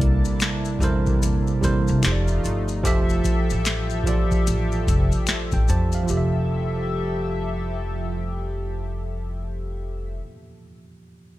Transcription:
0.00 0.18 C2 loud
0.00 0.72 C3 loud
0.00 2.00 C3 medium
0.00 0.73 G3 loud
0.00 2.00 A#3 medium
0.00 1.98 D4 medium
0.00 0.73 E4 loud
0.00 2.00 E4 medium
0.00 0.73 A4 loud
0.00 0.74 A#4 loud
0.00 0.74 D5 loud
0.00 1.98 A5 medium
0.00 kick medium
0.00 closed hi-hat medium
0.25 muted upright bass stroke soft
0.25 maracas medium
0.40 finger snap medium
0.40 snare loud
0.40 closed hi-hat medium
0.40 maracas medium
0.65 maracas soft
0.79 1.38 E2 medium
0.79 1.56 C3 medium
0.79 1.57 G3 medium
0.79 1.57 E4 medium
0.79 1.57 A4 medium
0.79 kick medium
0.79 closed hi-hat medium
0.79 maracas soft
0.83 1.58 A#4 medium
0.83 1.58 C5 loud
1.06 kick loud
1.06 maracas soft
1.22 closed hi-hat medium
1.22 maracas medium
1.47 maracas soft
1.61 1.85 E2 medium
1.61 2.02 C3 medium
1.61 2.02 G3 medium
1.61 2.03 E4 medium
1.61 2.03 A4 medium
1.61 2.03 A#4 medium
1.61 2.04 C5 loud
1.61 kick medium
1.61 closed hi-hat medium
1.61 maracas medium
1.88 2.02 C3 medium
1.88 maracas soft
2.02 2.39 F1 medium
2.02 2.78 F3 medium
2.02 2.83 A3 medium
2.02 2.78 D#4 medium
2.02 2.83 D#4 medium
2.02 2.83 F4 medium
2.02 2.79 G4 medium
2.02 2.79 A4 medium
2.02 2.12 C5 medium
2.02 finger snap medium
2.02 snare medium
2.02 closed hi-hat medium
2.02 maracas medium
2.12 2.83 D5 loud
2.28 maracas soft
2.44 2.85 G1 medium
2.44 closed hi-hat medium
2.44 maracas soft
2.68 maracas soft
2.83 3.20 F1 loud
2.83 3.97 F3 loud
2.83 6.05 F3 medium
2.83 3.97 F4 medium
2.83 6.05 G4 medium
2.83 3.98 G4 medium
2.83 6.05 A4 medium
2.83 3.98 A4 medium
2.83 6.05 E5 medium
2.83 3.99 E5 loud
2.83 kick loud
2.83 closed hi-hat medium
2.83 maracas medium
3.09 maracas soft
3.24 kick medium
3.24 closed hi-hat medium
3.24 maracas soft
3.50 4.22 A1 medium
3.50 maracas medium
3.65 finger snap medium
3.65 snare loud
3.65 closed hi-hat medium
3.65 maracas medium
3.90 maracas soft
4.04 4.81 F3 medium
4.04 4.81 F4 medium
4.04 4.82 G4 medium
4.04 4.82 A4 medium
4.04 kick medium
4.04 closed hi-hat medium
4.04 maracas soft
4.08 4.82 D5 medium
4.31 kick medium
4.31 maracas soft
4.47 4.82 A1 medium
4.47 closed hi-hat medium
4.47 maracas medium
4.72 maracas soft
4.87 5.09 F1 medium
4.87 kick medium
4.87 closed hi-hat medium
4.87 maracas soft
5.12 maracas soft
5.27 finger snap medium
5.27 muted upright bass stroke soft
5.27 snare medium
5.27 closed hi-hat medium
5.27 maracas medium
5.52 5.66 A1 medium
5.52 5.67 G5 medium
5.52 kick medium
5.52 maracas soft
5.68 6.04 F2 medium
5.68 5.93 C5 medium
5.68 5.92 A5 medium
5.68 closed hi-hat medium
5.68 maracas soft
5.92 6.12 A4 soft
5.92 6.32 F5 medium
5.92 maracas soft
6.03 10.12 F3 medium
6.03 10.16 F4 medium
6.08 10.19 F1 medium
6.08 10.09 F3 medium
6.08 10.09 G4 medium
6.08 10.19 G4 medium
6.08 10.09 A4 medium
6.08 10.09 E5 medium
6.08 maracas medium
6.13 10.23 A4 medium
6.13 10.26 E5 medium

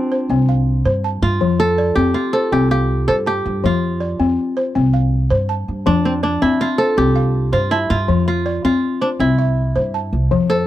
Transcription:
0.00 0.11 C4 medium
0.00 1.54 C4 medium
0.00 1.06 D4 medium
0.00 0.71 F4 medium
0.00 0.22 G4 medium
0.00 0.11 D5 medium
0.12 0.48 C5 medium
0.29 0.81 C2 medium
0.29 0.67 C4 medium
0.49 1.04 F5 medium
0.85 1.19 G2 medium
0.85 1.23 C5 medium
1.04 1.60 A5 medium
1.22 1.39 G2 medium
1.22 2.14 F4 medium
1.41 1.93 F2 medium
1.41 1.78 F3 medium
1.60 2.33 A4 medium
1.78 2.34 D5 medium
1.96 2.14 F2 medium
1.96 2.34 C4 medium
1.96 2.52 G4 medium
2.14 3.65 F4 medium
2.33 3.07 A4 medium
2.33 2.71 C5 medium
2.52 3.04 C2 medium
2.52 2.89 C4 medium
2.52 2.71 G4 medium
2.71 3.27 G4 medium
2.71 3.27 F5 medium
3.08 3.42 G2 medium
3.08 3.14 A4 medium
3.08 3.45 C5 medium
3.26 4.68 G4 medium
3.26 3.82 A5 medium
3.46 3.62 G2 medium
3.64 4.16 F2 medium
3.64 4.01 F3 medium
3.64 5.17 F4 medium
4.00 4.56 D5 medium
4.19 4.37 F2 medium
4.19 4.57 C4 medium
4.57 4.94 C5 medium
4.75 5.27 C2 loud
4.75 5.12 C4 medium
4.94 5.49 F5 medium
5.30 5.65 G2 medium
5.30 5.68 C5 medium
5.49 6.05 A5 medium
5.68 5.85 G2 medium
5.86 6.38 F2 loud
5.86 6.23 F3 medium
5.86 6.23 D4 medium
6.05 6.11 C4 medium
6.23 7.91 D4 medium
6.23 6.79 D5 medium
6.42 6.59 F2 medium
6.42 6.79 C4 medium
6.42 6.67 E4 medium
6.61 7.52 F4 medium
6.78 8.10 A4 medium
6.78 7.16 C5 medium
6.97 7.49 C2 medium
6.97 7.34 C4 medium
6.97 8.39 G4 medium
7.16 7.71 F5 medium
7.53 7.87 G2 medium
7.53 7.77 F4 medium
7.53 7.90 C5 medium
7.71 7.96 E4 medium
7.71 8.27 A5 medium
7.90 8.07 G2 medium
7.90 8.27 F4 medium
8.08 8.60 F2 medium
8.08 8.46 F3 medium
8.28 8.64 F4 medium
8.46 9.01 D5 medium
8.64 8.81 F2 medium
8.64 9.02 C4 medium
8.64 9.26 F4 medium
9.01 9.08 D4 medium
9.01 9.38 C5 medium
9.19 9.71 C2 medium
9.19 9.57 C4 medium
9.19 10.66 E4 medium
9.39 9.94 E5 medium
9.76 10.10 G2 medium
9.76 10.13 C5 medium
9.94 10.50 A5 medium
10.13 10.30 C2 medium
10.31 10.65 F2 medium
10.31 10.66 F3 medium
10.50 10.66 A4 medium
10.50 10.66 C5 medium

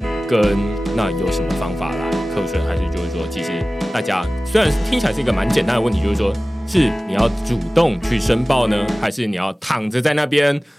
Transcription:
0.00 4.61 C#3 medium
0.00 1.21 B3 medium
0.00 4.61 B3 medium
0.00 4.61 E4 medium
0.00 1.23 E4 medium
0.00 4.61 G#4 medium
0.00 1.24 G#4 medium
0.00 4.67 B4 medium
0.00 kick medium
0.00 ride medium
0.23 ride soft
0.43 1.24 F#1 loud
0.43 snare loud
0.43 ride medium
0.85 snare medium
0.85 ride medium
1.26 2.51 F#1 medium
1.26 1.86 B3 medium
1.26 1.87 E4 medium
1.26 1.87 G#4 medium
1.26 ride medium
1.50 snare loud
1.50 ride medium
1.89 3.32 B3 medium
1.89 3.34 E4 medium
1.89 ride medium
1.95 3.35 G#4 loud
2.12 snare loud
2.12 ride medium
2.54 3.35 C#2 loud
2.54 ride medium
2.77 kick medium
2.97 ride medium
3.20 snare medium
3.35 4.59 B3 medium
3.35 4.60 E4 medium
3.35 ride medium
3.41 4.62 G#4 medium
3.61 kick medium
3.81 snare loud
3.81 ride medium
4.23 4.61 B1 medium
4.23 ride medium
4.64 5.88 F#1 loud
4.64 5.24 A3 medium
4.64 5.25 E4 medium
4.64 5.25 G#4 medium
4.64 kick loud
4.64 crash loud
4.64 ride medium
4.88 ride soft
5.08 ride medium
5.26 6.70 A3 medium
5.26 6.72 E4 medium
5.26 kick loud
5.33 6.73 G#4 medium
5.50 snare loud
5.50 ride medium
5.92 6.73 C#2 loud
5.92 ride medium
6.15 snare medium
6.34 ride medium
6.73 7.97 A3 medium
6.73 7.98 E4 medium
6.73 kick medium
6.73 ride medium
6.79 8.00 G#4 medium
6.99 ride soft
7.19 8.00 F#1 loud
7.19 snare loud
7.19 ride medium
7.61 ride medium
8.02 9.06 F#1 loud
8.02 8.62 A3 medium
8.02 8.63 E4 medium
8.02 8.63 G#4 medium
8.02 ride loud
8.26 kick medium
8.46 ride medium
8.64 9.06 A3 medium
8.64 9.06 E4 medium
8.71 9.06 G#4 loud
8.88 snare loud
8.88 ride medium

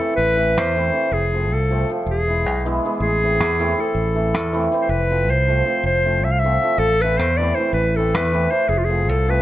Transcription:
0.00 0.35 E3 medium
0.00 0.10 A3 medium
0.00 0.10 C4 medium
0.00 0.11 E4 medium
0.00 0.16 A4 medium
0.16 0.58 A1 medium
0.16 0.61 B4 loud
0.37 0.75 E3 medium
0.37 0.50 A3 soft
0.37 0.50 C4 soft
0.37 0.50 E4 medium
0.58 0.90 E2 medium
0.58 1.15 C5 medium
0.76 0.90 E3 medium
0.76 0.87 A3 medium
0.76 0.87 C4 medium
0.76 0.88 E4 medium
0.91 1.16 E3 medium
0.91 1.04 A3 medium
0.91 1.04 C4 medium
0.91 1.04 E4 medium
1.11 1.50 F1 medium
1.11 1.56 G#4 medium
1.33 1.69 F3 medium
1.33 1.45 A3 medium
1.33 1.45 C4 soft
1.33 1.45 F4 medium
1.50 1.83 C2 loud
1.50 1.90 A4 medium
1.71 1.88 F3 medium
1.71 1.82 A3 medium
1.71 1.82 C4 medium
1.71 1.82 F4 medium
1.89 2.11 F3 medium
1.89 2.00 A3 medium
1.89 2.00 C4 medium
1.89 2.00 F4 medium
2.06 2.46 E1 medium
2.06 2.64 G#4 medium
2.28 2.64 E3 medium
2.28 2.65 G#3 soft
2.28 2.40 B3 soft
2.28 2.40 E4 medium
2.46 2.79 B1 loud
2.65 2.84 E3 medium
2.65 2.84 G#3 medium
2.65 2.77 B3 medium
2.65 2.77 E4 medium
2.85 3.05 E3 medium
2.85 3.05 G#3 medium
2.85 2.95 B3 medium
2.85 2.95 E4 medium
3.00 3.40 A1 medium
3.00 3.82 G#4 loud
3.23 3.59 E3 medium
3.23 3.34 A3 soft
3.23 3.34 C4 medium
3.23 3.35 E4 medium
3.40 3.73 E2 loud
3.60 3.77 E3 medium
3.60 3.71 A3 medium
3.60 3.71 C4 medium
3.60 3.71 E4 loud
3.78 4.14 E3 medium
3.78 3.89 A3 medium
3.78 3.88 C4 soft
3.78 3.89 E4 medium
3.78 4.74 A4 medium
3.95 4.34 A1 medium
4.15 4.51 E3 medium
4.15 4.27 A3 medium
4.15 4.27 C4 soft
4.15 4.28 E4 medium
4.34 4.67 E2 loud
4.52 4.71 E3 medium
4.52 4.65 A3 medium
4.52 4.65 C4 medium
4.52 4.65 E4 medium
4.72 4.94 E3 medium
4.72 4.82 A3 medium
4.72 4.83 C4 medium
4.72 4.84 E4 medium
4.82 4.92 C5 medium
4.89 5.29 F1 loud
4.89 5.32 B4 medium
5.10 5.47 F3 medium
5.10 5.22 A3 soft
5.10 5.22 C4 medium
5.10 5.22 F4 medium
5.29 5.62 C2 loud
5.29 5.85 C5 loud
5.48 5.64 F3 medium
5.48 5.59 A3 medium
5.48 5.60 C4 medium
5.48 5.60 F4 medium
5.66 6.03 F3 medium
5.66 5.77 A3 medium
5.66 5.77 C4 medium
5.66 5.78 F4 medium
5.84 6.25 F1 medium
5.84 6.26 C5 medium
6.05 6.43 F3 medium
6.05 6.17 A3 medium
6.05 6.17 C4 soft
6.05 6.17 F4 medium
6.24 6.57 C2 medium
6.24 6.33 E5 medium
6.32 6.41 F5 medium
6.39 6.80 E5 loud
6.44 6.62 F3 medium
6.44 6.55 A3 medium
6.44 6.56 C4 medium
6.44 6.55 F4 medium
6.63 6.83 F3 medium
6.63 6.73 A3 medium
6.63 6.73 C4 medium
6.63 6.74 F4 medium
6.78 7.19 A1 medium
6.78 7.03 A4 loud
7.01 7.38 E3 medium
7.01 7.13 A3 medium
7.01 7.13 C4 medium
7.01 7.14 E4 medium
7.01 7.20 B4 medium
7.19 7.52 E2 medium
7.19 7.39 C5 medium
7.37 7.56 E3 medium
7.37 7.50 A3 medium
7.37 7.50 C4 medium
7.37 7.50 E4 medium
7.37 7.56 D5 medium
7.55 7.97 E3 medium
7.55 7.72 C5 medium
7.59 7.68 A3 medium
7.59 7.68 C4 medium
7.59 7.68 E4 medium
7.73 8.14 A1 medium
7.73 7.97 B4 medium
7.96 8.31 E3 medium
7.96 8.08 A3 medium
7.96 8.08 C4 medium
7.96 8.08 E4 medium
7.96 8.17 A4 medium
8.14 8.47 E2 medium
8.14 8.53 B4 medium
8.33 8.50 E3 medium
8.33 8.44 A3 medium
8.33 8.44 C4 medium
8.33 8.44 E4 medium
8.51 8.73 E3 medium
8.51 8.62 A3 medium
8.51 8.62 C4 medium
8.51 8.62 E4 medium
8.51 8.71 C5 medium
8.69 9.09 F1 loud
8.69 8.80 G#4 medium
8.78 8.86 F4 medium
8.85 9.11 G#4 medium
8.89 9.27 F3 medium
8.89 9.00 A3 medium
8.89 9.01 C4 medium
8.89 9.01 F4 medium
9.09 9.41 C2 loud
9.09 9.31 A4 medium
9.28 9.41 F3 medium
9.28 9.39 A3 medium
9.28 9.39 C4 medium
9.28 9.39 F4 medium
9.28 9.41 B4 medium

